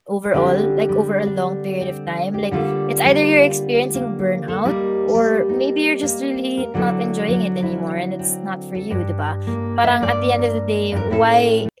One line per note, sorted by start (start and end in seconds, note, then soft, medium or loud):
0.34 2.51 D3 medium
0.34 0.88 G3 soft
0.34 1.80 C4 soft
0.34 1.26 D4 soft
0.34 2.33 G4 soft
0.89 2.52 G3 soft
1.26 2.53 D4 soft
1.81 2.50 C4 soft
2.34 2.54 G4 soft
2.51 4.69 D3 medium
2.51 3.04 G3 soft
2.51 3.93 A#3 soft
2.51 3.39 F4 medium
2.51 4.47 A4 medium
3.05 4.62 G3 soft
3.40 4.63 F4 soft
3.94 4.64 A#3 soft
4.48 4.63 A4 soft
4.65 5.13 G3 medium
4.65 6.01 A#3 medium
4.65 5.48 D#4 soft
4.65 6.56 A#4 medium
5.14 6.71 G3 soft
5.49 6.71 D#4 soft
6.02 6.74 A#3 soft
6.57 6.73 A#4 soft
6.74 8.90 D3 medium
6.74 7.27 F#3 soft
6.74 8.18 C4 soft
6.74 7.61 E4 soft
6.74 8.74 A4 medium
7.28 8.91 F#3 soft
7.62 8.90 E4 soft
8.19 8.91 C4 soft
8.75 8.91 A4 soft
8.90 9.99 G2 medium
9.47 11.07 A#3 medium
9.84 9.95 E5 medium
10.01 10.91 G2 medium
10.01 11.10 D5 medium
10.39 10.92 A#4 soft
10.92 11.10 G2 medium
10.96 11.11 A#4 medium
11.10 11.69 A2 medium
11.10 11.65 A3 soft
11.10 11.69 C#4 soft
11.10 11.69 E4 soft
11.10 11.69 A4 medium
11.65 11.69 A3 medium